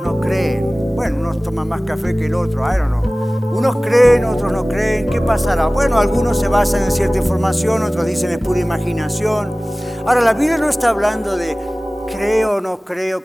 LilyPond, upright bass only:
\new Staff \with { instrumentName = "Upright bass" } { \clef bass \time 12/8 \key a \mixolydian \tempo 4. = 56 a,,4. a,,4. a,,4 a,,8 a,4. | e,,4. e,,4. e,,4 e,,8 e,4. | a,,1. | }